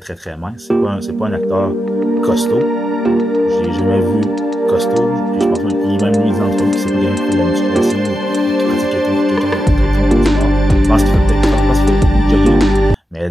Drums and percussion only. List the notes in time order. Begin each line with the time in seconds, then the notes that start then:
0.26 closed hi-hat
0.70 closed hi-hat
0.85 closed hi-hat
0.99 closed hi-hat
1.29 closed hi-hat
1.43 closed hi-hat
1.88 closed hi-hat
2.02 closed hi-hat
2.17 closed hi-hat
2.46 closed hi-hat
2.61 closed hi-hat
3.05 closed hi-hat
3.20 closed hi-hat
3.35 closed hi-hat
3.64 closed hi-hat
3.79 closed hi-hat
4.23 closed hi-hat
4.38 closed hi-hat
4.52 closed hi-hat
4.82 closed hi-hat
4.96 closed hi-hat
5.41 closed hi-hat
5.55 closed hi-hat
5.70 closed hi-hat
6.00 closed hi-hat
6.14 closed hi-hat
6.58 closed hi-hat
6.73 closed hi-hat
6.88 closed hi-hat
7.17 closed hi-hat
7.32 closed hi-hat
7.76 closed hi-hat
7.90 closed hi-hat
8.05 closed hi-hat
8.35 closed hi-hat
9.37 cross-stick
9.52 cross-stick
9.67 kick, closed hi-hat
10.11 closed hi-hat
10.26 snare, closed hi-hat
10.41 closed hi-hat
10.70 kick, closed hi-hat
10.84 closed hi-hat
10.99 closed hi-hat
11.14 kick
11.29 closed hi-hat
11.43 snare, closed hi-hat
11.58 closed hi-hat
11.87 closed hi-hat
12.02 kick, closed hi-hat
12.46 closed hi-hat
12.61 snare, closed hi-hat
12.76 closed hi-hat
12.90 kick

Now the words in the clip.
très, très mince. C'est pas, un, pas un acteur costaud. J'ai jamais vu costaud, puis je pense même, puis même lui, il dit dans l'entrevue que c'est pas quelqu'un qui fait de la musculation ou, qui pratique quelconque, quelqu'un, quelconque sport. Je pense qu'il fait peut-être, je pense qu'il fait beaucoup de jogging, mais